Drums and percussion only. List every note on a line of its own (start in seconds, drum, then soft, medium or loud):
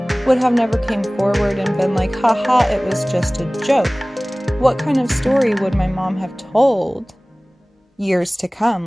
0.10 kick loud
0.10 clap loud
0.10 closed hi-hat medium
0.10 percussion blips medium
0.41 closed hi-hat medium
0.41 cabasa medium
0.57 closed hi-hat medium
0.57 percussion blips medium
0.73 kick loud
0.73 closed hi-hat medium
0.88 percussion blips medium
1.04 closed hi-hat medium
1.04 cabasa medium
1.20 closed hi-hat soft
1.35 kick loud
1.35 clap loud
1.35 percussion blips medium
1.51 closed hi-hat soft
1.67 closed hi-hat medium
1.67 percussion blips medium
1.82 closed hi-hat medium
1.98 kick loud
1.98 closed hi-hat medium
2.13 closed hi-hat soft
2.13 percussion blips medium
2.29 closed hi-hat medium
2.29 cabasa medium
2.45 closed hi-hat medium
2.45 percussion blips medium
2.60 kick loud
2.60 clap loud
2.91 closed hi-hat medium
2.91 percussion blips medium
3.07 closed hi-hat medium
3.07 cabasa medium
3.23 kick loud
3.23 closed hi-hat medium
3.23 percussion blips medium
3.38 closed hi-hat soft
3.54 closed hi-hat soft
3.54 cabasa medium
3.58 closed hi-hat medium
3.58 cabasa medium
3.62 closed hi-hat medium
3.62 cabasa medium
3.62 percussion blips medium
3.66 closed hi-hat medium
3.66 cabasa soft
3.70 cabasa soft
3.74 cabasa soft
3.78 cabasa soft
3.81 kick loud
3.81 clap loud
3.81 closed hi-hat medium
3.81 cabasa soft
4.01 percussion blips medium
4.17 closed hi-hat medium
4.20 closed hi-hat medium
4.24 closed hi-hat medium
4.28 closed hi-hat soft
4.32 closed hi-hat medium
4.36 closed hi-hat soft
4.40 closed hi-hat soft
4.44 kick loud
4.44 closed hi-hat soft
4.48 closed hi-hat medium
4.48 percussion blips medium
4.79 closed hi-hat medium
4.79 percussion blips medium
4.95 closed hi-hat medium
5.10 kick loud
5.10 clap loud
5.10 closed hi-hat medium
5.26 percussion blips soft
5.31 percussion blips soft
5.36 percussion blips soft
5.41 closed hi-hat medium
5.41 cabasa medium
5.41 percussion blips soft
5.47 percussion blips soft
5.52 percussion blips soft
5.57 closed hi-hat medium
5.57 percussion blips medium
5.73 kick loud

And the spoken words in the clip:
would have never came forward and been like, "Ha ha, it was just a joke." What kind of story would my mom have told years to come?